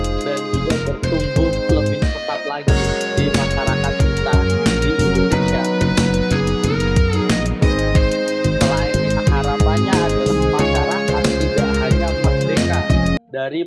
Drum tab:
CC |----------------|x---------------|----------------|----------------|
HH |xxxxxxxxxxxx----|xxxxxxxxxxxxxxox|xxxxxxxxxxxxxxox|xxxxxxxxxxxxxxox|
TB |----------------|----x-------x---|----x-------x---|----x-------x---|
SD |----o-------o---|----o-------o---|----o-------o---|----o-------o---|
BD |--------o-o-o---|o-------o-o-----|----------o---o-|o-------o-o-----|

CC |----------------|
HH |xxxxxxxxxxxxxxxx|
TB |----x-------x---|
SD |----o-------o---|
BD |--------o-o---o-|